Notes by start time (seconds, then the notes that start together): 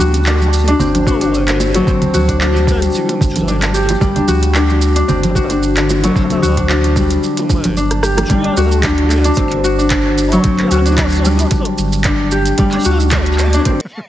Already playing: G3 C4 D4
0.00 D2 F#4, shaker
0.14 closed hi-hat, shaker
0.26 D4, clap, shaker
0.41 high conga, shaker
0.53 shaker
0.68 D4, closed hi-hat, shaker
0.79 G1 C4, low conga, shaker
0.95 closed hi-hat, high conga, shaker
1.07 F#4, kick, shaker
1.21 D4, closed hi-hat, high bongo, shaker
1.34 shaker
1.48 D3, clap, closed hi-hat, shaker
1.60 high bongo, shaker
1.75 F#3, closed hi-hat, high bongo, shaker
1.87 G1 C4, kick, shaker
2.02 closed hi-hat, low conga, shaker
2.14 D2 F#4, high conga, shaker
2.28 D4, kick, closed hi-hat, shaker
2.41 D4, clap, shaker
2.56 high conga, shaker
2.67 G3, kick, shaker
2.82 closed hi-hat, shaker
2.95 shaker
3.09 closed hi-hat, high bongo, shaker
3.21 G1, kick, low conga, shaker
3.36 closed hi-hat, high conga, shaker
3.48 D4, shaker
3.62 clap, closed hi-hat, shaker
3.74 G4, shaker
3.89 closed hi-hat, high bongo, high conga, shaker
4.01 G1 G3, kick, shaker
4.16 D4, closed hi-hat, low conga, shaker
4.28 D2 F#4, high conga, shaker
4.43 closed hi-hat, shaker
4.55 D4, clap, shaker
4.70 high conga, shaker
4.82 shaker
4.96 D4, closed hi-hat, shaker
5.08 G1 C4, low conga, shaker
5.23 closed hi-hat, high conga, shaker
5.35 F#4, kick, shaker
5.50 D4, closed hi-hat, high bongo, shaker
5.63 shaker
5.77 D3, clap, closed hi-hat, shaker
5.90 high bongo, shaker
6.04 F#3, closed hi-hat, high bongo, shaker
6.15 G1 C4, kick, shaker
6.30 closed hi-hat, low conga, shaker
6.42 D2 F#4, high conga, shaker
6.57 D4, kick, closed hi-hat, shaker
6.69 D4, clap, shaker
6.84 closed hi-hat, high bongo, high conga, shaker
6.96 G3, kick, shaker
7.11 closed hi-hat, shaker
7.23 shaker
7.37 closed hi-hat, high bongo, shaker
7.50 G1, kick, low conga, shaker
7.64 closed hi-hat, high conga, shaker
7.77 D4, shaker
7.91 cross-stick, closed hi-hat, high bongo, shaker
8.03 G4, cross-stick, shaker
8.17 cross-stick, closed hi-hat, high bongo, high conga, shaker
8.30 G1 G3, kick, closed hi-hat, shaker
8.44 D4, closed hi-hat
8.57 D2 F#4, shaker
8.72 shaker
8.83 D4, kick, clap, closed hi-hat, shaker
8.98 closed hi-hat
9.10 clap, shaker
9.24 D4, closed hi-hat, shaker
9.37 G1 C4, kick, closed hi-hat, shaker
9.52 closed hi-hat
9.64 F#4, shaker
9.78 D4, shaker
9.90 kick, clap, closed hi-hat, shaker
10.05 D3
10.18 shaker
10.32 F#3, closed hi-hat, shaker
10.44 G1 C4, kick, closed hi-hat, shaker
10.59 clap, closed hi-hat
10.71 D2 F#4, shaker
10.86 D4, closed hi-hat, shaker
10.98 D4, kick, clap, closed hi-hat, shaker
11.12 closed hi-hat
11.25 G3, shaker
11.39 closed hi-hat, shaker
11.51 kick, closed hi-hat, shaker
11.65 closed hi-hat
11.78 G1, shaker
11.93 shaker
12.04 D4, kick, clap, closed hi-hat, shaker
12.31 G4, shaker
12.46 closed hi-hat, shaker
12.58 G1 G3, kick, closed hi-hat, shaker
12.73 D4, closed hi-hat
12.85 D2 F#4, shaker
13.00 shaker
13.11 D4, kick, clap, closed hi-hat, shaker
13.26 closed hi-hat
13.38 clap, shaker
13.53 D4, closed hi-hat, shaker
13.65 G1 C4, kick, closed hi-hat, shaker